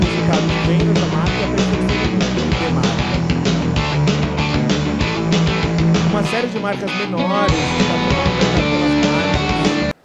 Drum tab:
CC |--------|--------|--------|--------|
HH |o-o-o-o-|o-o-o-o-|o-o-o-o-|o-o-o-o-|
SD |--o---o-|--o---oo|--o---o-|--o---o-|
BD |o--ooo--|o--ooo--|o--ooo--|o--ooo--|

CC |--------|--------|x-------|--------|
HH |o-o-o-o-|--------|--o-o-o-|o-o-o-o-|
SD |--o---o-|--------|--o---o-|--o---o-|
BD |o--ooo--|--------|o---oo-o|----oo--|